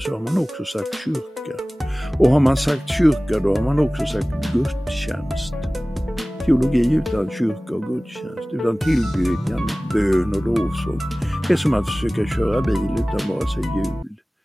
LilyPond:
<<
  \new Staff \with { instrumentName = "Synth pluck" } { \time 4/4 \key b \minor \tempo 4 = 137 a'8 b'8 cis''8. b'8. a'8 b'8 a'8 | fis''8 e''8 d''8. cis''8. e''8 d''4 | cis''8 d''8 e''8. d''8. cis''8 d''4 | e''8 cis''8 b'8. a'8. cis''8 b'4 |
a'8 b'8 cis''8. b'8. a'8 b'8 a'8 | fis'''8 e'''8 d'''8. cis'''8. e'''8 d'''4 | cis'''8 d'''8 e'''8. d'''8. cis'''8 d'''4 | e'''8 cis'''8 b''8. a''8. cis'''8 b''4 | }
  \new Staff \with { instrumentName = "Harp" } { \clef bass \time 4/4 \key b \minor r1 | d8 g8 a4 d'8 d8 g8 a8 | d8 g8 a4 d'8 d8 g8 a8 | e8 fis8 a4 e'8 e8 fis8 a8~ |
a2 r2 | d8 fis8 b4 d'8 d8 fis8 b8 | d8 fis8 b4 d'8 d8 fis8 b8 | cis8 e8 a4 cis''8 cis8 e8 a8 | }
  \new Staff \with { instrumentName = "808-style bass" } { \clef bass \time 4/4 \key b \minor r1 | g,,8. g,,8 g,16 g,,8 r8 g,,4. | g,,4. d,4 g,,8 g,,8 g,16 g,,16 | d,,8. d,,8 cis,,16 d,,8 r8 d,,4. |
r1 | b,,8. b,,8 b,16 b,,8 r8 b,,4. | b,,4. fis,4 b,,8 b,,8 b,16 b,,16 | a,,8. a,,8 g,,16 a,,8 r8 a,,4. | }
  \new DrumStaff \with { instrumentName = "Drums" } \drummode { \time 4/4 hh8 hho8 \tuplet 3/2 { hh16 r16 r16 hh16 hh16 hh16 } <hc hh sn>8 hh8 hh8 hh16 hh16 | <hh bd>8. bd16 hh8 <hh bd>8 <hc hh sn>8 <hh bd>8 hh8 hh8 | <hh bd>4 hh16 sn16 <hh bd>8 <hc hh sn>8 <hh bd>8 <hh bd>8 hh8 | <hh bd>8. bd16 hh8 <hh bd>8 <hc hh sn>8 <hh bd>8 hh8 hh8 |
<bd sn>4 r4 r4 r4 | <cymc hh bd>8. bd16 hh8 <hh bd>8 <hc hh sn>8 <hh bd>8 hh8 hh8 | <hh bd>4 hh16 sn16 <hh bd>8 <hc hh sn>16 ss16 <hh bd>8 <hh bd>8 hh8 | <hh bd>8. bd16 hh8 <hh bd>8 <hc hh sn>8 <hh bd>8 hh8 hh8 | }
>>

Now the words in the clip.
så har man också sagt kyrka. Och har man sagt kyrka då har man också sagt gudstjänst. Teologi utan kyrka och gudstjänst, utan tillbedjan, bön och lovsång är som att försöka köra bil utan vare sig hjul,